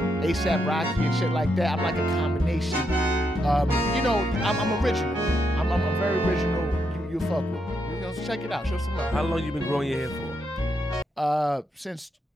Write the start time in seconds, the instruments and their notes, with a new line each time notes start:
Already playing: trombone section A#3 C#4 G#4, trumpet section C#4 F#4 A#4 F5
0.00 upright bass F#2, steel-string acoustic guitar F#3 A#3 C#4 F4
0.16 upright bass F2
0.32 upright bass C#2, trombone section C#3 F#3 G#3, trumpet section F#4 C#5 F5 G#5
0.48 upright bass G#2, steel-string acoustic guitar F#3 A#3 C#4 F4
0.82 trombone section C#3 F3 A#3, trumpet section F#4 C#5 F5 A#5
0.96 upright bass A#2, trombone section C#3 F3 C4, steel-string acoustic guitar F#3 A#3 C#4 F4, trumpet section A#4 F5 F#5 C6
1.44 upright bass F#2, steel-string acoustic guitar F#3 A#3 C#4 F4
1.75 trombone section C#3 F3 F#3 A#3 D#4 F4 A4, trumpet section F#4 C#5 F5 A#5
1.92 upright bass F2, steel-string acoustic guitar F3 A3 D#4 F#4, trombone section A3 C4 F4, trumpet section D#4 A4 C5 F5
2.40 upright bass D#2, steel-string acoustic guitar F3 A3 D#4 F#4
2.71 trombone section C4 D#4 F#4, trumpet section D#4 A4 C5 F#5
2.88 upright bass C#2, steel-string acoustic guitar F3 A3 D#4 F#4, trombone section C4 D#4 F#4, trumpet section D#4 A4 C5 F#5
3.35 upright bass C2, steel-string acoustic guitar F3 A3 D#4 F#4
3.68 trombone section C#3 F3 G#3 A#3 C#4 F4 A#4, trumpet section G#4 C#5 F5 A#5
3.84 upright bass A#1, steel-string acoustic guitar A#2 G#3 C#4 F4
4.31 upright bass G#1, steel-string acoustic guitar A#2 G#3 C#4 F4, trombone section C#3 F3 G#3, trumpet section F4 A#4 C#5 G#5
4.63 trombone section F#3 C#4 D#4 A#4
4.79 upright bass D#2, steel-string acoustic guitar D#3 A#3 C#4 F#4, trombone section A#3 C#4 F#4, trumpet section C#5
4.83 trumpet section D#4 A#4 F#5
5.13 trombone section A#2 C#3 G#3, trumpet section F#4 C#5 D#5 G#5
5.27 upright bass C#2, steel-string acoustic guitar D#3 A#3 C#4 F#4
5.61 trombone section C3 D#3 A3, trumpet section F#4 C5 D#5 A5
5.75 upright bass F2, steel-string acoustic guitar F3 A3 D#4 F#4
6.23 upright bass C#2, steel-string acoustic guitar F3 A3 D#4 F#4
6.71 upright bass D#2, steel-string acoustic guitar F3 A3 D#4 F#4
7.20 upright bass F#2, steel-string acoustic guitar F3 A3 D#4 F#4
7.52 trombone section G#3 C#4 F4 A#4
7.67 upright bass A#1, steel-string acoustic guitar A#2 G#3 C#4 F4, saxophone section A#4
8.16 steel-string acoustic guitar A#2 G#3 C#4 F4
8.48 saxophone section C#5
8.64 upright bass C#2, steel-string acoustic guitar A#2 G#3 C#4 F4, saxophone section C5
8.95 trumpet section G#4 A#4 C#5 F5, saxophone section A#4
9.11 upright bass D2, steel-string acoustic guitar A#2 G#3 C#4 F4, grand piano G#3 C4 C#4 F4, saxophone section C5
9.59 upright bass D#2, steel-string acoustic guitar D#3 A#3 C#4 F#4, grand piano F#3 A#3 C#4 F4, saxophone section C#5
9.93 saxophone section A#4
10.09 steel-string acoustic guitar D#3 A#3 C#4 F#4
10.41 saxophone section C5
10.57 upright bass A#1, steel-string acoustic guitar D#3 A#3 C#4 F#4, saxophone section C#5
10.89 trumpet section F#4 A#4 C#5 D#5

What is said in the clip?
ASAP Rocky and shit like that. I'm like a combination. Um, you know, I'm, I'm original. I'm, I'm I'm very original. You you'll fuck with me. You know, check it out. Show some love. How long you been growing your hair for? Uh, since